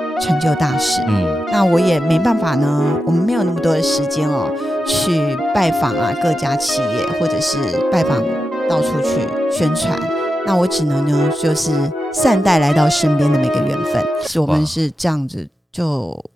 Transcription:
Already playing: analog polysynth A#3 D#4 F#4 A#4, analog synth lead D#5
0.16 analog polysynth A#3 D#4 F#4 C#5, analog synth lead F#5
0.42 analog polysynth A#3 D#4 F#4 A#4
0.68 analog polysynth A#3 D#4 F#4 A#4, analog synth lead F#5
0.94 analog polysynth A#3 D#4 F#4 A#4
1.08 analog synth lead D#5
1.21 analog polysynth A#3 D#4 F#4 A#4
1.47 analog polysynth A#3 D#4 F#4 A#4, analog synth lead F5
1.73 analog polysynth B3 E4 F#4 G#4, analog synth lead E5
1.99 analog polysynth B3 E4 F#4 G#4
2.25 analog polysynth B3 E4 F#4 G#4
2.51 analog polysynth B3 E4 F#4 G#4
2.77 analog polysynth B3 E4 F#4 G#4
3.03 analog polysynth B3 E4 F#4 G#4
3.29 analog polysynth B3 E4 F#4 G#4
3.55 analog polysynth B3 E4 F#4 G#4, analog synth lead C#5
3.81 analog polysynth C#4 D#4 F4 G#4
4.07 analog polysynth C#4 D#4 F4 G#4
4.34 analog polysynth C#4 D#4 F4 G#4
4.60 analog polysynth C#4 D#4 F4 G#4, analog synth lead D#5
4.86 analog polysynth C#4 D#4 F4 G#4
5.12 analog polysynth C#4 D#4 F4 G#4
5.38 analog polysynth C#4 D#4 F4 A#4, analog synth lead F5
5.64 analog polysynth C#4 D#4 F4 G#4
5.90 analog polysynth C4 D#4 G#4 C5, analog synth lead F5
6.16 analog polysynth C4 D#4 G#4 C5
6.42 analog polysynth C4 D#4 G#4 A#4
6.68 analog polysynth C4 D#4 G#4 C5, analog synth lead D#5
6.95 analog polysynth D#4 F4 G#4 C#5
7.21 analog polysynth D#4 F4 G#4 C#5
7.47 analog polysynth D#4 F4 G#4 C#5
7.73 analog polysynth D#4 F4 G#4 C#5, analog synth lead C5
7.99 analog polysynth A#3 D#4 F#4 A#4 D#5, analog synth lead C#5
8.25 analog polysynth A#3 D#4 F#4 A#4 D#5
8.51 analog polysynth A#3 D#4 F#4 A#4 D#5, analog synth lead C5
8.77 analog polysynth A#3 D#4 F#4 A#4 D#5
9.03 analog polysynth A#3 D#4 F#4 A#4 D#5, analog synth lead C#5
9.29 analog polysynth A#3 D#4 F#4 A#4 D#5
9.56 analog polysynth A#3 D#4 F#4 A#4 D#5, analog synth lead D#5
9.82 analog polysynth A#3 D#4 F#4 A#4 D#5, analog synth lead E5
10.08 analog polysynth E4 F#4 G#4 B4 E5
10.34 analog polysynth E4 F#4 G#4 B4 F#5
10.60 analog polysynth E4 F#4 G#4 B4 E5
10.86 analog polysynth E4 F#4 G#4 B4 E5
11.12 analog polysynth E4 F#4 G#4 B4 E5
11.38 analog polysynth E4 F#4 G#4 B4 E5
11.64 analog polysynth E4 F#4 G#4 B4 E5
11.90 analog polysynth E4 F#4 G#4 B4 F#5
12.16 analog polysynth D#4 F4 G#4 C#5 D#5
12.42 analog polysynth D#4 F4 G#4 C#5 D#5
12.68 analog polysynth D#4 F4 G#4 C#5 D#5, analog synth lead F5
12.94 analog polysynth D#4 F4 G#4 C#5 D#5
13.07 analog synth lead D#5
13.21 analog polysynth D#4 F4 G#4 C#5 D#5, analog synth lead C#5
13.34 analog synth lead D#5
13.47 analog polysynth F4 G#4 C#5
13.73 analog polysynth D#4 F4 G#4 C#5 D#5, analog synth lead D#5
13.99 analog polysynth D#4 F4 G#4 C#5 D#5

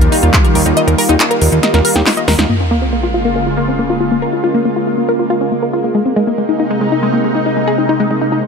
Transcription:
Already playing: analog synth pad D#3 G3 A#3 F4
0.01 analog synth bass D#2, synth arpeggio sound A#4, closed hi-hat
0.12 synth arpeggio sound D#4, open hi-hat
0.23 analog synth bass D#2, synth arpeggio sound F4, closed hi-hat
0.33 synth arpeggio sound D#4, kick, clap, closed hi-hat
0.44 synth arpeggio sound A#4, closed hi-hat
0.55 analog synth bass D#2, synth arpeggio sound A#4, open hi-hat
0.66 analog synth bass D#2, synth arpeggio sound D#4, closed hi-hat
0.77 synth arpeggio sound D#5, closed hi-hat
0.88 analog synth bass D#2, synth arpeggio sound A#4, closed hi-hat
0.98 synth arpeggio sound A#4, open hi-hat
1.09 analog synth bass D#2, synth arpeggio sound D#4, closed hi-hat
1.20 synth arpeggio sound D#4, clap, closed hi-hat
1.31 synth arpeggio sound A#4, closed hi-hat
1.42 analog synth bass D#2, synth arpeggio sound A#4, open hi-hat
1.52 analog synth bass D#2, synth arpeggio sound D#4, closed hi-hat
1.63 synth arpeggio sound D#5, snare, closed hi-hat
1.74 analog synth bass D#2, synth arpeggio sound A#4, snare, closed hi-hat
1.85 synth arpeggio sound A#4, open hi-hat
1.95 analog synth bass D#2, synth arpeggio sound G4, snare, closed hi-hat
2.06 synth arpeggio sound D#4, snare, clap, open hi-hat
2.17 synth arpeggio sound D#5, closed hi-hat
2.28 analog synth bass D#2, synth arpeggio sound A#4, snare, open hi-hat
2.39 analog synth bass D#2, synth arpeggio sound D#4, snare, closed hi-hat
2.50 analog synth pad C#3 G#3 A#3 F4, synth arpeggio sound A#3, sub drop
2.60 synth arpeggio sound C#4
2.71 synth arpeggio sound A#3
2.82 synth arpeggio sound C4
2.93 synth arpeggio sound A#3
3.03 synth arpeggio sound F4
3.14 synth arpeggio sound F4
3.25 synth arpeggio sound A#3
3.36 synth arpeggio sound A#3
3.47 synth arpeggio sound F4
3.57 synth arpeggio sound A#3
3.68 synth arpeggio sound C4
3.79 synth arpeggio sound A#3
3.90 synth arpeggio sound F4
4.01 synth arpeggio sound F4
4.11 synth arpeggio sound A#3
4.22 synth arpeggio sound A#4
4.33 synth arpeggio sound F4
4.44 synth arpeggio sound F4
4.55 synth arpeggio sound A#3
4.65 synth arpeggio sound A#3
4.76 synth arpeggio sound F4
4.87 synth arpeggio sound F4
4.98 synth arpeggio sound A#3
5.09 synth arpeggio sound A#4
5.19 synth arpeggio sound F4
5.30 synth arpeggio sound F4
5.41 synth arpeggio sound C#4
5.52 synth arpeggio sound A#3
5.63 synth arpeggio sound A#4
5.73 synth arpeggio sound F4
5.84 synth arpeggio sound A#3
5.95 analog synth pad C3 D#4, synth arpeggio sound G#3
6.06 synth arpeggio sound C4
6.16 synth arpeggio sound G#3
6.27 synth arpeggio sound A#3
6.38 synth arpeggio sound G#3
6.49 synth arpeggio sound D#4
6.60 synth arpeggio sound D#4
6.71 synth arpeggio sound G#3
6.81 synth arpeggio sound G#3
6.92 synth arpeggio sound D#4
7.03 synth arpeggio sound G#3
7.14 synth arpeggio sound A#3
7.24 synth arpeggio sound G#3
7.35 synth arpeggio sound D#4
7.46 synth arpeggio sound D#4
7.57 synth arpeggio sound G#3
7.68 synth arpeggio sound G#4
7.78 synth arpeggio sound D#4
7.89 synth arpeggio sound D#4
8.00 synth arpeggio sound G#3
8.11 synth arpeggio sound G#3
8.21 synth arpeggio sound D#4
8.32 synth arpeggio sound D#4
8.43 synth arpeggio sound G#3

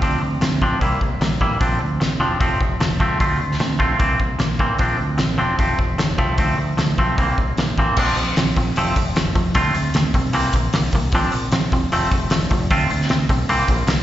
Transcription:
0.02 fingered electric bass D2, clean electric guitar F3 C4 D4, kick, open hi-hat
0.20 fingered electric bass D2, clean electric guitar F3 C4
0.41 fingered electric bass D2, clean electric guitar F3 C4, snare, open hi-hat
0.61 fingered electric bass A1, clean electric guitar F3 C4 D4, kick
0.81 fingered electric bass C2, clean electric guitar G3 A#3 E4, kick, open hi-hat
1.01 fingered electric bass C2, clean electric guitar G3 A#3, kick
1.19 fingered electric bass A#1, clean electric guitar G3 A#3, snare, open hi-hat
1.41 fingered electric bass A1, clean electric guitar G3 A#3 E4, kick
1.60 fingered electric bass A#1, clean electric guitar F3 C4 D4, kick, open hi-hat
1.81 fingered electric bass D2, clean electric guitar F3 C4
2.00 fingered electric bass A#1, clean electric guitar F3 C4, snare, open hi-hat
2.19 fingered electric bass E1, clean electric guitar F3 C4 D4
2.40 fingered electric bass F1, clean electric guitar F3 A3 C4, kick, open hi-hat
2.61 fingered electric bass F1, clean electric guitar F3 A3, kick
2.79 fingered electric bass F1, clean electric guitar F3 A3, snare, open hi-hat
3.00 fingered electric bass C#2, clean electric guitar F3 A3 C4, kick
3.20 fingered electric bass D2, clean electric guitar A3 C4 F4, kick, open hi-hat
3.40 fingered electric bass D2, clean electric guitar A3 C4
3.52 snare
3.59 fingered electric bass D2, clean electric guitar A3 C4, snare, open hi-hat
3.79 fingered electric bass A#1, clean electric guitar A3 C4 F4, kick
3.99 fingered electric bass C2, clean electric guitar E3 A#3 C4, kick, open hi-hat
4.19 fingered electric bass C2, clean electric guitar E3 A#3, kick
4.39 fingered electric bass A#1, clean electric guitar E3 A#3, snare, open hi-hat
4.59 fingered electric bass A1, clean electric guitar E3 A#3 C4, kick
4.78 fingered electric bass A#1, clean electric guitar F3 C4 D4, kick, open hi-hat
4.99 fingered electric bass D2, clean electric guitar F3 C4
5.18 fingered electric bass A#1, clean electric guitar F3 C4, snare, open hi-hat
5.38 fingered electric bass E1, clean electric guitar F3 C4 D4
5.59 fingered electric bass F1, clean electric guitar F3 A3 C4, kick, open hi-hat
5.78 fingered electric bass F1, clean electric guitar F3 A3, kick
5.98 fingered electric bass F1, clean electric guitar F3 A3, snare, open hi-hat
6.18 fingered electric bass C2, clean electric guitar F3 A3 C4, kick
6.38 fingered electric bass D2, clean electric guitar F3 A3 C4, kick, open hi-hat
6.58 fingered electric bass D2, clean electric guitar F3 A3
6.77 fingered electric bass D2, clean electric guitar F3 A3, snare, open hi-hat
6.98 fingered electric bass B1, clean electric guitar F3 A3 C4, kick
7.17 fingered electric bass C2, clean electric guitar E3 A#3 C4, kick, open hi-hat
7.38 fingered electric bass C2, clean electric guitar E3 A#3, kick
7.57 fingered electric bass A#1, clean electric guitar E3 A#3, snare, open hi-hat
7.77 fingered electric bass A1, clean electric guitar E3 A#3 C4, kick
7.96 fingered electric bass A#1, clean electric guitar F3 C4 D4, kick, crash
8.16 fingered electric bass A#1, clean electric guitar F3 C4, open hi-hat
8.35 fingered electric bass A#1, clean electric guitar F3 C4, snare, open hi-hat
8.56 fingered electric bass A#1, clean electric guitar F3 C4, kick, open hi-hat
8.76 fingered electric bass F1, clean electric guitar F3 A3 C4, open hi-hat
8.96 fingered electric bass F1, clean electric guitar F3 A3, kick, open hi-hat
9.15 fingered electric bass F1, clean electric guitar F3 A3, snare, open hi-hat
9.35 fingered electric bass F1, clean electric guitar F3 A3, kick, open hi-hat
9.54 fingered electric bass D2, clean electric guitar A3 C4 F4, kick, open hi-hat
9.74 fingered electric bass D2, clean electric guitar A3 C4, open hi-hat
9.93 fingered electric bass D2, clean electric guitar A3 C4, snare, open hi-hat
10.14 fingered electric bass B1, clean electric guitar A3 C4, kick, open hi-hat
10.33 fingered electric bass C2, clean electric guitar E3 A#3 C4, open hi-hat
10.53 fingered electric bass A#1, clean electric guitar E3 A#3, kick, open hi-hat
10.73 fingered electric bass C2, clean electric guitar E3 A#3, snare, open hi-hat
10.92 fingered electric bass C2, clean electric guitar E3 A#3, kick, open hi-hat
11.12 fingered electric bass A#1, clean electric guitar F3 C4 D4, kick, open hi-hat
11.32 fingered electric bass A#1, clean electric guitar F3 C4, open hi-hat
11.52 fingered electric bass A#1, clean electric guitar F3 C4, snare, open hi-hat
11.72 fingered electric bass E1, clean electric guitar F3 C4, kick, open hi-hat
11.92 fingered electric bass F1, clean electric guitar F3 A3 C4, open hi-hat
12.11 fingered electric bass F1, clean electric guitar F3 A3, kick, open hi-hat
12.30 fingered electric bass F1, clean electric guitar F3 A3, snare, open hi-hat
12.50 fingered electric bass F1, clean electric guitar F3 A3, kick, open hi-hat
12.70 fingered electric bass D2, clean electric guitar A3 C4 F4, kick, open hi-hat
12.90 fingered electric bass D2, clean electric guitar A3 C4, open hi-hat
13.01 snare
13.09 fingered electric bass D2, clean electric guitar A3 C4, snare, open hi-hat
13.29 fingered electric bass B1, clean electric guitar A3 C4, kick, open hi-hat
13.49 fingered electric bass C2, clean electric guitar E3 A#3 C4, open hi-hat
13.68 fingered electric bass A#1, clean electric guitar E3 A#3, kick, open hi-hat
13.87 fingered electric bass C2, clean electric guitar E3 A#3, snare, open hi-hat

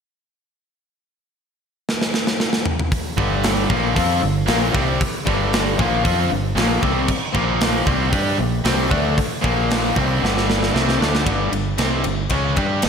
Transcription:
1.89 snare
2.01 snare
2.14 snare
2.27 snare
2.40 snare
2.53 snare
2.66 mid tom
2.79 mid tom
2.92 kick, open hi-hat
3.17 fingered electric bass G1, overdriven electric guitar G2 D3 G3, kick
3.44 snare, open hi-hat
3.69 fingered electric bass A#1, overdriven electric guitar A#2 F3 A#3, kick
3.95 fingered electric bass F2, overdriven electric guitar F3 C4 F4, kick, open hi-hat
4.21 fingered electric bass G1, overdriven electric guitar G2 D3
4.46 fingered electric bass A#1, overdriven electric guitar A#2 F3 A#3, snare, open hi-hat
4.72 fingered electric bass C2, overdriven electric guitar C3 G3 C4, kick
5.01 kick, open hi-hat
5.25 fingered electric bass G1, overdriven electric guitar G2 D3 G3, kick
5.53 snare, open hi-hat
5.77 fingered electric bass A#1, overdriven electric guitar A#2 F3 A#3, kick
6.03 fingered electric bass F2, overdriven electric guitar F3 C4 F4, kick, open hi-hat
6.29 fingered electric bass G1, overdriven electric guitar G2 D3
6.55 fingered electric bass A#1, overdriven electric guitar A#2 F3 A#3, snare, open hi-hat
6.81 fingered electric bass C2, overdriven electric guitar C3 G3 C4, kick
7.08 kick, crash
7.33 fingered electric bass A#1, overdriven electric guitar A#2 F3 A#3, kick
7.61 snare, open hi-hat
7.86 fingered electric bass C2, overdriven electric guitar C3 G3 C4, kick
8.12 fingered electric bass G2, overdriven electric guitar G3 D4 G4, kick, open hi-hat
8.38 fingered electric bass A#1, overdriven electric guitar A#2 F3
8.64 fingered electric bass C2, overdriven electric guitar C3 G3 C4, snare, open hi-hat
8.90 fingered electric bass D2, overdriven electric guitar D3 A3 D4, kick
9.18 kick, open hi-hat
9.42 fingered electric bass A#1, overdriven electric guitar A#2 F3 A#3, kick
9.71 snare, open hi-hat
9.95 fingered electric bass C2, overdriven electric guitar C3 G3 C4, kick
10.21 fingered electric bass G1, overdriven electric guitar G2 D3 G3
10.25 snare
10.37 snare
10.50 snare
10.63 snare
10.72 fingered electric bass C2, overdriven electric guitar C3 G3 C4, snare
10.89 snare
10.99 fingered electric bass D2, overdriven electric guitar D3 A3 D4, snare
11.15 snare
11.24 fingered electric bass G1, overdriven electric guitar G2 D3 G3, kick, ride
11.51 fingered electric bass G1, overdriven electric guitar G2 D3, ride
11.78 fingered electric bass C2, overdriven electric guitar C3 G3 C4, snare, ride
12.04 fingered electric bass G1, overdriven electric guitar G2 D3, ride
12.30 fingered electric bass C#2, overdriven electric guitar C#3 G#3 C#4, kick, ride
12.56 fingered electric bass G2, overdriven electric guitar G3 D4 G4, kick, ride
12.82 fingered electric bass G1, overdriven electric guitar G2 D3, snare, ride

